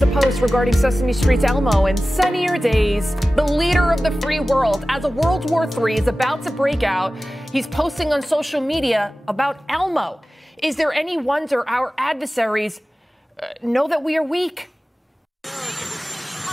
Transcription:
Already playing: 808-style bass G1, analog synth pad D3 G3 A#3 F4, tine electric piano G3 D4 F4 A4 A#4, clean electric guitar G3 F4 A#4 D5, downlifter
0.21 808-style bass F1, clean electric guitar F4, cross-stick, closed hi-hat
0.48 closed hi-hat
0.72 808-style bass G1, clean electric guitar A#4, kick, closed hi-hat
1.20 808-style bass F1, analog synth pad C#3 F3 D#4, tine electric piano F3 C#4 D#4 G#4 A4, clean electric guitar F3, kick, closed hi-hat
1.48 closed hi-hat
1.72 808-style bass F1, clean electric guitar A4, kick, closed hi-hat
1.97 closed hi-hat
2.22 clean electric guitar D#4, cross-stick, closed hi-hat
2.48 closed hi-hat
2.72 808-style bass F1, clean electric guitar A4, kick
3.22 808-style bass F1, clean electric guitar D#4, kick, closed hi-hat
3.48 closed hi-hat
3.71 808-style bass D#1, tine electric piano F3 C#4 D#4 G#4, clean electric guitar C#5, kick, closed hi-hat
3.75 tine electric piano A4
3.98 closed hi-hat
4.21 clean electric guitar D#4, cross-stick, closed hi-hat
4.48 closed hi-hat
4.73 clean electric guitar A4, closed hi-hat
5.21 tine electric piano A#2 A#3 D4 A4, analog synth pad C3 A#3 D4, clean electric guitar A#3, kick, closed hi-hat
5.25 tine electric piano C5
5.48 closed hi-hat
5.72 clean electric guitar A4, closed hi-hat
5.97 kick, closed hi-hat
6.22 clean electric guitar D4, cross-stick, closed hi-hat
6.48 closed hi-hat
6.73 clean electric guitar A4, kick
7.22 clean electric guitar D4, closed hi-hat
7.48 closed hi-hat
7.73 clean electric guitar C5, tine electric piano C5 F5, kick, closed hi-hat
7.98 tine electric piano A4 D5, kick, closed hi-hat
8.21 clean electric guitar D4, cross-stick, closed hi-hat
8.48 tine electric piano G4 C5, closed hi-hat
8.71 analog synth pad C3 F3, tine electric piano D3 A3 E4 F4, clean electric guitar D3, kick, closed hi-hat
8.75 tine electric piano C5
9.23 clean electric guitar D3
9.73 clean electric guitar F4, kick
10.23 clean electric guitar C4, cross-stick
10.73 analog synth pad G3, clean electric guitar F4, kick
11.23 clean electric guitar C4, kick
11.71 tine electric piano D3 A3 E4 F4, clean electric guitar A4, kick
11.75 tine electric piano C5
12.23 clean electric guitar C4, cross-stick
12.73 clean electric guitar F4

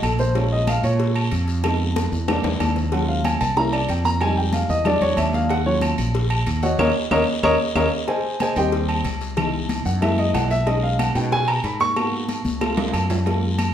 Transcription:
0.02 fretless electric bass A#1, grand piano A4, cowbell, high conga, low agogo, short guiro, claves
0.19 grand piano C5, cowbell, high conga, short guiro
0.35 grand piano G#3 C#4 F4 C#5, cowbell, low agogo, long guiro
0.52 grand piano D#5, high conga
0.67 grand piano F5, cowbell, high conga, low agogo, short guiro, claves
0.83 fretless electric bass A#2, grand piano C#5, high conga, low agogo, short guiro
0.99 cowbell, high conga, long guiro
1.15 high conga, low agogo, claves
1.31 fretless electric bass F2, cowbell, high conga, low agogo, short guiro
1.48 cowbell, short guiro
1.63 grand piano G#3 B3 D#4, cowbell, high bongo, high conga, low agogo, long guiro, claves
1.80 high conga
1.96 cowbell, high bongo, high conga, low agogo, short guiro
2.12 fretless electric bass E2, high conga, short guiro
2.28 grand piano G#3 A#3 D4, cowbell, low bongo, high conga, low conga, low agogo, long guiro, claves
2.43 fretless electric bass E2, low bongo, high conga, low agogo
2.60 fretless electric bass D#2, cowbell, low bongo, high conga, low agogo, short guiro, claves
2.76 cowbell, low bongo, short guiro
2.92 grand piano F#3 G#3 C#4 F4 F#5, cowbell, high conga, low agogo, long guiro
3.08 grand piano F5, high conga
3.24 grand piano G#5, cowbell, high conga, low agogo, short guiro, claves
3.40 fretless electric bass C2, grand piano A5, high conga, low agogo, short guiro
3.56 grand piano A#3 C#4 E4 A#5, cowbell, high conga, long guiro
3.72 grand piano D5, high conga, low agogo, claves
3.89 fretless electric bass F2, grand piano G5, cowbell, high conga, low agogo, short guiro
4.05 grand piano A#5, cowbell, high conga, short guiro
4.21 grand piano G3 G#3 D#4 G#5, cowbell, high conga, low agogo, long guiro, claves
4.37 grand piano G5, high conga
4.53 grand piano F5, cowbell, high conga, low agogo, short guiro
4.69 fretless electric bass E2, grand piano D#5, high conga, short guiro
4.85 grand piano F#3 G#3 D4 D5, cowbell, high conga, low conga, low agogo, long guiro, claves
5.01 fretless electric bass E2, grand piano C#5, high conga, low conga, low agogo
5.17 fretless electric bass D#2, grand piano E5, cowbell, high conga, low agogo, short guiro, claves
5.33 grand piano F5, cowbell, high conga, short guiro
5.49 grand piano F#5, cowbell, high conga, low agogo, long guiro
5.65 grand piano F#3 C#4 F4 C#5, high conga
5.81 cowbell, high conga, low agogo, short guiro, claves
5.98 fretless electric bass A#1, high conga, low agogo, short guiro
6.14 cowbell, high conga, long guiro
6.30 high conga, low agogo, claves
6.46 fretless electric bass D#2, cowbell, high conga, low agogo, short guiro
6.63 grand piano F#4 C#5 D#5 F#5, cowbell, high conga, short guiro
6.79 fretless electric bass D#2, grand piano A#4 C#5 D#5, cowbell, high conga, high timbale, long guiro, claves
7.11 fretless electric bass D#2, grand piano A#4 C#5 D#5, cowbell, high conga, high timbale, long guiro, claves
7.43 fretless electric bass D#2, grand piano A#4 C#5 D#5, cowbell, high conga, high timbale, long guiro, claves
7.75 fretless electric bass D#2, grand piano A#4 C#5 D#5, cowbell, high conga, high timbale, claves
8.08 grand piano G#4 C5 D#5 G#5, cowbell, high conga, low agogo, long guiro
8.24 high conga
8.40 grand piano G#4 C5 D#5 G#5, cowbell, high conga, low agogo, short guiro, claves
8.56 fretless electric bass D#2, grand piano G3 A#3 C4 G4 C5 D#5 G5, high conga, low agogo, short guiro
8.72 cowbell, high conga, long guiro
8.88 high conga, low agogo, claves
9.04 fretless electric bass C#2, cowbell, high conga, low agogo, short guiro
9.21 cowbell, short guiro
9.37 grand piano E3 B3 D#4, cowbell, high conga, low agogo, long guiro, claves
9.54 high conga
9.69 cowbell, high conga, low agogo, short guiro
9.85 fretless electric bass F#2, grand piano F#5, high conga, short guiro
10.01 grand piano G#3 A#3 E4 E5, cowbell, high conga, low conga, low agogo, long guiro, claves
10.18 grand piano D#5, high conga, low agogo
10.34 fretless electric bass B1, grand piano F#5, cowbell, high conga, low timbale, low agogo, short guiro, claves
10.51 grand piano E5, cowbell, short guiro
10.67 grand piano G#3 C#4 D#4 D#5, cowbell, high conga, low agogo, long guiro
10.83 grand piano F5, high conga
10.99 grand piano F#5, cowbell, high conga, low agogo, short guiro, claves
11.15 fretless electric bass B2, grand piano G#3 C#4 D#4 G5, high conga, low agogo, short guiro
11.32 grand piano G#5, cowbell, high conga, long guiro
11.48 grand piano A#5, high conga, low agogo, claves
11.64 fretless electric bass G#2, grand piano B5, cowbell, high conga, low agogo, short guiro
11.80 grand piano C#6, cowbell, high conga, short guiro
11.96 grand piano A#3 B3 F#4, cowbell, high conga, low agogo, long guiro, claves
12.12 high conga
12.29 cowbell, high conga, low agogo, short guiro
12.45 fretless electric bass C#2, high conga, short guiro
12.61 grand piano A3 B3 F4, cowbell, high conga, low agogo, long guiro, claves
12.77 low conga, high timbale, low agogo
12.88 high timbale
12.93 fretless electric bass F#2, cowbell, low agogo, short guiro, claves
13.10 cowbell, low conga, low timbale, short guiro
13.26 grand piano G#3 A#3 F4, cowbell, high conga, low agogo, long guiro
13.43 high conga
13.58 cowbell, high conga, low agogo, short guiro, claves

